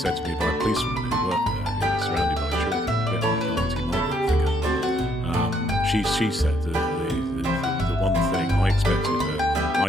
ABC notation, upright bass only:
X:1
M:4/4
L:1/8
Q:"Swing" 1/4=170
K:G
V:1 name="Upright bass" clef=bass
D,,4 A,,,4 | G,,,4 D,,4 | A,,,4 E,,,4 | D,,4 A,,,4 |
G,,,4 D,,4 | C,,4 G,,,4 | G,,,4 D,,4 |]